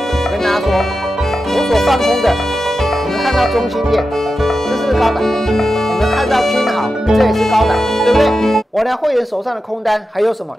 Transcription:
Already playing: nylon-string guitar F#2 F#3 B3 D4, fiddle B4
0.09 charango B4 D5 F#5, bombo low
0.26 bombo rim
0.36 nylon-string guitar F#3 B3 D4, charango B4 D5 F#5
0.40 fiddle F#4
0.48 charango D5 F#5
0.53 bombo rim
0.62 charango G4 B4 D5 G5 B5, fiddle G4
0.66 nylon-string guitar G2, bombo low
0.80 bombo rim
0.90 charango B4 D5 G5 B5
0.94 bombo rim
1.02 charango B4 D5 B5
1.17 charango G4 B4 D5 G5 B5, fiddle A4, bombo low
1.34 bombo rim
1.44 nylon-string guitar G3 B3 D4, charango B4 D5 G5 B5, fiddle B4, bombo rim
1.58 charango B4 D5 B5
1.71 charango G4 B4 D5 G5 B5, fiddle B4, bombo low
1.87 bombo rim
1.99 nylon-string guitar G3 B3 D4, charango B4 D5 G5 B5, fiddle D5
2.12 charango B4 D5 B5, bombo rim
2.19 fiddle D5
2.24 nylon-string guitar D3, charango G4 B4 D5 G5 B5, fiddle B4, bombo rim, bombo low
2.40 bombo rim
2.52 charango B4 D5 G5 B5
2.65 charango B4 D5 B5
2.78 charango G4 B4 D5 G5 B5, fiddle A4, bombo low
2.93 bombo rim
3.04 nylon-string guitar G3 B3 D4, fiddle G4, charango B4 D5 G5 B5
3.18 charango B4 D5 B5
3.32 charango G4 B4 D5 G5 B5, bombo low
3.46 bombo rim
3.59 nylon-string guitar G3 B3 D4, charango B4 D5 G5 B5, bombo rim
3.72 charango B4 D5 B5, bombo rim
3.84 nylon-string guitar D3, charango A4 D5 F#5, bombo low
3.98 bombo rim
4.11 charango A4 D5 F#5, fiddle A4, bombo rim
4.26 charango D5 F#5
4.38 charango A4 D5 F#5, fiddle B4, bombo low
4.50 bombo rim
4.65 nylon-string guitar A3 D4 F#4, charango A4 D5 F#5, bombo rim
4.79 charango D5 F#5
4.92 fiddle E4, charango A4 D5 F#5, bombo low
5.06 bombo rim
5.18 nylon-string guitar A3 D4 F#4, fiddle F#4, charango A4 D5 F#5
5.33 charango D5 F#5, bombo rim
5.45 nylon-string guitar A2, charango A4 D5 F#5, fiddle A4, bombo low
5.59 bombo rim
5.73 charango A4 D5 F#5, bombo rim
5.89 charango D5 F#5
6.00 charango A4 D5 F#5, fiddle E5, bombo low
6.13 bombo rim
6.26 nylon-string guitar A3 D4 F#4, charango A4 D5, fiddle D5, bombo rim
6.30 charango F#5
6.40 charango D5 F#5
6.55 charango A4 D5 F#5
6.67 bombo rim
6.79 nylon-string guitar A3 D4 F#4, charango A4 D5
6.83 charango F#5
6.95 charango D5 F#5, bombo rim
7.06 nylon-string guitar A2, charango E4 A4 C#5 E5 A5, bombo low
7.20 bombo rim
7.33 charango E4 A4 E5 A5, fiddle A4, bombo rim
7.47 charango E4 A4 A5
7.60 charango E4 A4 C#5 E5 A5, fiddle B4, bombo low
7.74 bombo rim
7.86 nylon-string guitar A3 C#4 E4, charango E4 A4 E5 A5
8.00 charango E4 A4 A5
8.14 charango E4 A4 C#5 E5 A5, fiddle E4, bombo low
8.27 bombo rim
8.39 nylon-string guitar A3 C#4 E4, charango E4 A4 E5 A5, fiddle A4
8.54 charango E4 A4 A5, bombo rim

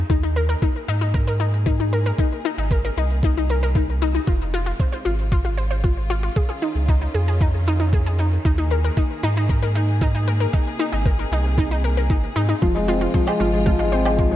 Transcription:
Already playing: string section D#3
0.10 sub bass D#2, string section A#3 G#4, synth arpeggio sound D#4, kick, closed hi-hat
0.23 synth arpeggio sound D#4
0.36 synth arpeggio sound A#4, closed hi-hat
0.49 synth arpeggio sound A#4, closed hi-hat
0.62 synth arpeggio sound D#4, kick, closed hi-hat
0.88 sub bass G#2, synth arpeggio sound D#4, closed hi-hat
1.01 synth arpeggio sound D#4, closed hi-hat
1.14 synth arpeggio sound A#4, kick, closed hi-hat
1.27 synth arpeggio sound A#4
1.40 synth arpeggio sound D#4, closed hi-hat
1.54 closed hi-hat
1.66 synth arpeggio sound D#4, kick, closed hi-hat
1.80 synth arpeggio sound D#4
1.93 synth arpeggio sound A#4, closed hi-hat
2.06 synth arpeggio sound A#4, closed hi-hat
2.18 string section C3, synth arpeggio sound D#4, kick, closed hi-hat
2.45 synth arpeggio sound D#4, closed hi-hat
2.58 sub bass G#1, synth arpeggio sound D#4, closed hi-hat
2.71 synth arpeggio sound A#4, kick, closed hi-hat
2.85 synth arpeggio sound A#4
2.97 sub bass C2, synth arpeggio sound D#4, closed hi-hat
3.10 closed hi-hat
3.23 synth arpeggio sound D#4, kick, closed hi-hat
3.37 synth arpeggio sound D#4
3.49 synth arpeggio sound A#4, closed hi-hat
3.63 synth arpeggio sound A#4, closed hi-hat
3.75 synth arpeggio sound D#4, kick, closed hi-hat
4.01 sub bass C2, synth arpeggio sound D#4, closed hi-hat
4.15 synth arpeggio sound D#4, closed hi-hat
4.27 sub bass F1, string section G#3 F4, synth arpeggio sound F4, kick, closed hi-hat
4.54 synth arpeggio sound F4, closed hi-hat
4.66 synth arpeggio sound F4, closed hi-hat
4.80 synth arpeggio sound C5, kick, closed hi-hat
4.92 synth arpeggio sound C5
5.05 sub bass G#1, synth arpeggio sound F4, closed hi-hat
5.19 closed hi-hat
5.32 synth arpeggio sound F4, kick, closed hi-hat
5.45 synth arpeggio sound F4
5.57 synth arpeggio sound C5, closed hi-hat
5.71 synth arpeggio sound C5, closed hi-hat
5.84 synth arpeggio sound F4, kick, closed hi-hat
6.10 synth arpeggio sound F4, closed hi-hat
6.23 synth arpeggio sound F4, closed hi-hat
6.36 string section D#3 C#4, synth arpeggio sound G#4, kick, closed hi-hat
6.49 synth arpeggio sound G#4
6.62 synth arpeggio sound D#4, closed hi-hat
6.75 sub bass C#2, closed hi-hat
6.89 synth arpeggio sound D#4, kick, closed hi-hat
7.01 synth arpeggio sound D#4
7.14 sub bass F2, synth arpeggio sound G#4, closed hi-hat
7.28 synth arpeggio sound G#4, closed hi-hat
7.41 synth arpeggio sound D#4, kick, closed hi-hat
7.67 synth arpeggio sound D#4, closed hi-hat
7.80 synth arpeggio sound D#4, closed hi-hat
7.93 synth arpeggio sound G#4, kick, closed hi-hat
8.06 synth arpeggio sound G#4
8.19 synth arpeggio sound D#4, closed hi-hat
8.32 closed hi-hat
8.45 sub bass D#2, string section A#3 G#4, synth arpeggio sound D#4, kick, closed hi-hat
8.58 synth arpeggio sound D#4
8.71 synth arpeggio sound A#4, closed hi-hat
8.84 synth arpeggio sound A#4, closed hi-hat
8.97 synth arpeggio sound D#4, kick, closed hi-hat
9.23 sub bass G#2, synth arpeggio sound D#4, closed hi-hat
9.36 synth arpeggio sound D#4, closed hi-hat
9.49 synth arpeggio sound A#4, kick, closed hi-hat
9.63 synth arpeggio sound A#4
9.75 synth arpeggio sound D#4, closed hi-hat
9.89 closed hi-hat
10.01 synth arpeggio sound D#4, kick, closed hi-hat
10.15 synth arpeggio sound D#4
10.28 synth arpeggio sound A#4, closed hi-hat
10.40 synth arpeggio sound A#4, closed hi-hat
10.53 string section C3, synth arpeggio sound D#4, kick, closed hi-hat
10.79 synth arpeggio sound D#4, closed hi-hat
10.92 sub bass G#1, synth arpeggio sound D#4, closed hi-hat
11.06 synth arpeggio sound A#4, kick, closed hi-hat
11.19 synth arpeggio sound A#4
11.31 sub bass C2, synth arpeggio sound D#4, closed hi-hat
11.45 closed hi-hat
11.58 synth arpeggio sound D#4, kick, closed hi-hat
11.71 synth arpeggio sound D#4
11.84 synth arpeggio sound A#4, closed hi-hat
11.97 synth arpeggio sound A#4, closed hi-hat
12.10 sub bass G#1, synth arpeggio sound D#4, kick, closed hi-hat
12.36 sub bass G#2, synth arpeggio sound D#4, closed hi-hat
12.49 synth arpeggio sound D#4, closed hi-hat
12.62 sub bass F1, string section C3 G#3 F4, felt piano F3, synth arpeggio sound F4, kick, closed hi-hat
12.75 felt piano G#3
12.88 felt piano C4, synth arpeggio sound F4, closed hi-hat
13.01 felt piano G#3, synth arpeggio sound F4, closed hi-hat
13.14 felt piano F3, synth arpeggio sound C5, kick, closed hi-hat
13.27 felt piano G#3, synth arpeggio sound C5, low woodblock
13.40 sub bass G#1, felt piano F3, synth arpeggio sound F4, closed hi-hat
13.53 felt piano G#3, closed hi-hat
13.66 felt piano F3, synth arpeggio sound F4, kick, closed hi-hat
13.79 felt piano G#3, synth arpeggio sound F4
13.92 felt piano C4, synth arpeggio sound C5, closed hi-hat
14.05 felt piano G#3, synth arpeggio sound C5, closed hi-hat, low woodblock
14.18 felt piano F3, synth arpeggio sound F4, kick, closed hi-hat
14.31 felt piano G#3

